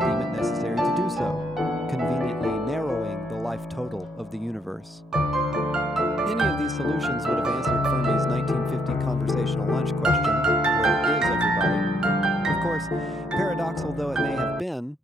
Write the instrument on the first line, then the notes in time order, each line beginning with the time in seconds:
grand piano
0.01 G1 G4 E5
0.38 F3 A#3 D4 F4 D5
0.77 F3 A#3 D4 D5 A5
1.17 G#1 B4 G#5
1.57 E3 B3 D4 A4 F#5
1.99 E3 B3 D4 G#4 E5
2.21 F#4 D5
2.41 A1 E3 A3 E4 A4 D5
2.89 E4 C#5
5.13 D2 D5 D6
5.33 C5 C6
5.53 F3 A3 D4 D5 D6
5.74 F5 F6
5.96 F3 A3 D4 E5 E6
6.18 D5 D6
6.40 D2 G5 G6
6.84 F3 A3 D4
7.03 F5 F6
7.25 F3 A3 D4 E5 E6
7.45 D5 D6
7.65 C#2 E5 E6
7.84 D5 D6
8.04 E3 A3 G4 E5 E6
8.48 E3 A3 G4
8.88 C#2
9.27 E3 A3 G4
9.68 E3 A3 G4
10.05 D2 F5 F6
10.24 E5 E6
10.44 D3 A3 F4 F5 F6
10.64 A5 A6
10.84 D3 A3 F4 G5 G6
11.04 F5 F6
11.22 A#1 A#5 A#6
11.41 A5 A6
11.61 D3 G3 D4 G5 G6
12.03 D3 G3 D4 F5 F6
12.23 G5 G6
12.45 A1 A#5 A#6
12.91 D3 A3 F4
13.31 D3 A3 F4 A5 A6
13.77 A1
14.16 C#3 A3 E4 G5 G6
14.38 E5 E6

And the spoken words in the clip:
deem it necessary to do so, conveniently narrowing the life total of the universe. Any of these solutions would have answered Fermi's 1950 conversational lunch question where is everybody? Of course, paradoxical though it may have been,